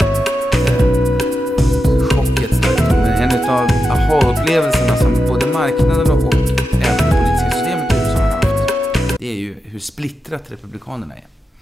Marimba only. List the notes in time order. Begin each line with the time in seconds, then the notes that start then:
0.53 C#4 D#4 F#4 B4
0.79 C#4 D#4 F#4 B4
1.20 C#4 D#4 F#4 B4
1.58 C#4 D#4 F#4 B4
1.85 C4 E4 A4 B4
2.63 C4 E4 A4 B4
2.90 B3 E4 G#4 B4
3.31 B3 E4 G#4 B4
3.69 B3 E4 G#4 B4
4.74 C#4 D#4 F#4 B4
5.00 C#4 D#4 F#4 B4
5.41 C#4 D#4 F#4 B4
5.79 C#4 D#4 F#4 B4
6.06 C4 E4 A4 B4
6.85 C4 E4 A4 B4
7.11 B3 E4 G#4 B4
7.51 B3 E4 G#4 B4
7.90 B3 E4 G#4 B4
8.95 C#4 D#4 F#4 B4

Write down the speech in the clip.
eh, chock är ett starkt ord, men en utav aha-upplevelserna som både marknaden och även det politiska systemet i USA har haft, det är ju hur splittrat Republikanerna är.